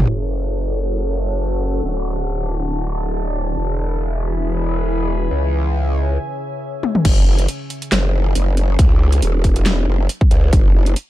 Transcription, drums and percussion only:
0.09 crash
6.83 high tom
6.95 mid tom
7.05 kick, closed hi-hat, crash
7.39 closed hi-hat
7.48 closed hi-hat
7.70 closed hi-hat
7.82 closed hi-hat
7.92 snare, clap, closed hi-hat
8.35 closed hi-hat
8.57 closed hi-hat
8.79 kick, closed hi-hat
9.12 closed hi-hat
9.22 closed hi-hat
9.44 kick, closed hi-hat
9.56 closed hi-hat
9.66 snare, clap, closed hi-hat
10.09 closed hi-hat
10.21 kick
10.31 closed hi-hat
10.53 kick, closed hi-hat
10.86 closed hi-hat
10.96 closed hi-hat

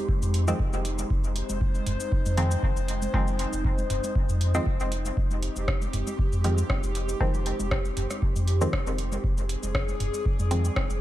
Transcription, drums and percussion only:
0.09 kick
0.22 high conga, cabasa
0.34 closed hi-hat
0.48 high conga, cabasa
0.59 kick
0.73 high conga, cabasa
0.85 closed hi-hat
0.99 high conga, cabasa
1.10 kick
1.24 high conga, cabasa
1.36 closed hi-hat
1.49 high conga, cabasa
1.61 kick
1.75 high conga, cabasa
1.87 closed hi-hat, mid tom
2.00 high conga, cabasa
2.12 kick
2.26 high conga, cabasa
2.37 closed hi-hat
2.51 high conga, cabasa
2.63 kick
2.77 high conga, cabasa
2.88 closed hi-hat
3.02 high conga, cabasa
3.14 kick
3.27 high conga, cabasa
3.39 closed hi-hat
3.53 high conga, cabasa
3.65 kick
3.78 high conga, cabasa
3.90 closed hi-hat, mid tom
4.04 closed hi-hat, high conga, cabasa
4.15 kick
4.29 high conga, cabasa
4.41 closed hi-hat
4.55 high conga, cabasa
4.66 kick
4.80 high conga, cabasa
4.92 closed hi-hat
5.05 high conga, cabasa
5.17 kick
5.31 high conga, cabasa
5.43 closed hi-hat
5.56 high conga, cabasa
5.68 kick, cross-stick
5.82 high conga, cabasa
5.93 closed hi-hat, mid tom
6.07 high conga, cabasa
6.19 kick
6.32 high conga, cabasa
6.44 closed hi-hat
6.58 high conga, cabasa
6.70 kick, cross-stick
6.83 high conga, cabasa
6.95 closed hi-hat
7.09 high conga, cabasa
7.21 kick
7.34 high conga, cabasa
7.46 closed hi-hat
7.60 high conga, cabasa
7.71 kick, cross-stick
7.85 high conga, cabasa
7.97 closed hi-hat, mid tom
8.10 cross-stick, closed hi-hat, high conga, cabasa
8.22 kick
8.36 high conga, cabasa
8.48 closed hi-hat
8.61 high conga, cabasa
8.73 kick, cross-stick
8.87 high conga, cabasa
8.98 closed hi-hat
9.12 high conga, cabasa
9.24 kick
9.38 high conga, cabasa
9.49 closed hi-hat
9.63 high conga, cabasa
9.75 kick, cross-stick
9.88 high conga, cabasa
10.00 closed hi-hat, mid tom
10.14 high conga, cabasa
10.26 kick
10.39 high conga, cabasa
10.51 closed hi-hat
10.65 high conga, cabasa
10.76 kick, cross-stick
10.90 high conga, cabasa

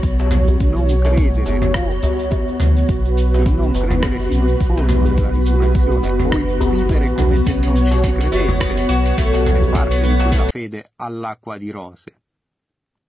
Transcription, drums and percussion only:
0.03 kick, shaker
0.19 djembe slap, shaker
0.31 mid tom, djembe tone, shaker
0.47 djembe bass, shaker
0.60 kick, shaker
0.76 shaker
0.89 shaker
1.05 djembe slap, shaker
1.17 kick, shaker
1.34 shaker
1.46 djembe slap, djembe tone, shaker
1.62 mid tom, djembe slap, shaker
1.74 kick, cross-stick, shaker
1.90 shaker
2.02 djembe tone, djembe bass, shaker
2.19 shaker
2.31 kick, djembe tone, shaker
2.48 shaker
2.60 mid tom, shaker
2.76 shaker
2.89 kick, shaker
3.05 shaker
3.17 shaker
3.34 djembe slap, shaker
3.46 kick, shaker
3.62 shaker
3.74 djembe slap, djembe tone, shaker
3.91 mid tom, shaker
4.03 kick, cross-stick, shaker
4.19 djembe tone, shaker
4.32 shaker
4.48 shaker
4.60 kick, shaker
4.77 djembe slap, shaker
4.89 mid tom, djembe tone, shaker
5.05 djembe bass, shaker
5.17 kick, shaker
5.34 shaker
5.46 shaker
5.62 djembe slap, shaker
5.75 kick, shaker
5.91 shaker
6.03 djembe slap, djembe tone, shaker
6.19 mid tom, djembe slap, shaker
6.31 kick, cross-stick, djembe tone, shaker
6.49 shaker
6.61 djembe tone, djembe bass, shaker
6.77 shaker
6.89 kick, djembe tone, shaker
7.06 shaker
7.18 mid tom, shaker
7.35 shaker
7.46 kick, open hi-hat, shaker
7.63 open hi-hat, shaker
7.75 shaker
7.91 open hi-hat, djembe slap, shaker
8.04 kick, open hi-hat, shaker
8.21 open hi-hat, shaker
8.32 djembe slap, djembe tone, shaker
8.49 mid tom, shaker
8.61 kick, cross-stick, open hi-hat, shaker
8.75 open hi-hat, djembe tone, shaker
8.90 shaker
9.06 open hi-hat, shaker
9.18 kick, open hi-hat, shaker
9.34 open hi-hat, djembe slap, shaker
9.46 mid tom, djembe tone, shaker
9.62 djembe bass, shaker
9.75 kick, open hi-hat, shaker
9.91 open hi-hat, shaker
10.04 shaker
10.20 open hi-hat, djembe slap, shaker
10.32 kick, open hi-hat, shaker

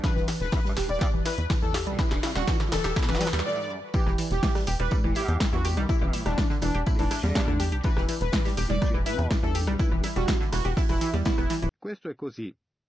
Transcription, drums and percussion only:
0.04 kick, snare, closed hi-hat, tambourine
0.16 snare
0.28 snare, open hi-hat, tambourine
0.40 snare, closed hi-hat
0.52 kick, snare, closed hi-hat, open hi-hat
0.65 snare
0.77 snare, open hi-hat, tambourine
0.89 closed hi-hat
1.01 kick, snare, closed hi-hat, tambourine
1.25 snare, open hi-hat, tambourine
1.38 closed hi-hat
1.50 kick, snare, closed hi-hat, tambourine
1.63 closed hi-hat
1.74 snare, open hi-hat, tambourine
1.87 closed hi-hat
1.99 kick, snare, closed hi-hat, tambourine
2.11 snare
2.23 snare, open hi-hat, tambourine
2.36 snare, closed hi-hat
2.47 kick, snare, closed hi-hat, tambourine
2.60 snare
2.72 snare, open hi-hat
2.84 snare, closed hi-hat
2.96 kick, snare, closed hi-hat
3.03 snare
3.09 snare
3.15 snare
3.21 snare, open hi-hat, tambourine
3.27 snare
3.33 snare, closed hi-hat
3.39 snare
3.94 kick, closed hi-hat, tambourine
4.06 cross-stick, snare
4.18 open hi-hat, tambourine
4.31 snare, closed hi-hat
4.43 kick, snare, closed hi-hat, open hi-hat
4.55 cross-stick, snare, open hi-hat
4.67 open hi-hat, tambourine
4.80 closed hi-hat
4.91 kick, cross-stick, closed hi-hat, tambourine
5.15 open hi-hat, tambourine
5.28 closed hi-hat
5.40 kick, cross-stick, snare, closed hi-hat, tambourine
5.53 closed hi-hat
5.65 open hi-hat, tambourine
5.77 cross-stick, closed hi-hat
5.89 kick, closed hi-hat, tambourine
6.13 open hi-hat, tambourine
6.26 cross-stick, snare, closed hi-hat
6.38 kick, snare, closed hi-hat, tambourine
6.50 snare
6.62 cross-stick, open hi-hat, tambourine
6.75 closed hi-hat
6.86 kick, closed hi-hat, tambourine
6.99 open hi-hat
7.11 cross-stick, snare, open hi-hat
7.23 snare, closed hi-hat, open hi-hat
7.35 kick, snare, closed hi-hat, tambourine
7.48 cross-stick, closed hi-hat
7.60 open hi-hat, tambourine
7.72 closed hi-hat
7.83 kick, closed hi-hat, tambourine
7.97 cross-stick, snare
8.09 open hi-hat, tambourine
8.21 snare, closed hi-hat
8.32 kick, cross-stick, snare, closed hi-hat, open hi-hat
8.45 snare, open hi-hat
8.57 open hi-hat, tambourine
8.70 closed hi-hat
8.82 kick, cross-stick, closed hi-hat, tambourine
9.06 open hi-hat, tambourine
9.19 cross-stick, closed hi-hat
9.31 kick, snare, closed hi-hat, tambourine
9.44 closed hi-hat
9.55 open hi-hat, tambourine
9.67 cross-stick, closed hi-hat
9.79 kick, closed hi-hat, tambourine
10.03 cross-stick, open hi-hat, tambourine
10.15 snare, closed hi-hat
10.28 kick, snare, closed hi-hat, tambourine
10.41 snare
10.52 cross-stick, snare, open hi-hat
10.65 closed hi-hat
10.77 kick, snare, closed hi-hat, open hi-hat
10.89 cross-stick, open hi-hat
11.01 open hi-hat, tambourine
11.14 snare, closed hi-hat
11.25 kick, snare, closed hi-hat, tambourine
11.38 cross-stick, closed hi-hat
11.50 open hi-hat, tambourine
11.62 closed hi-hat

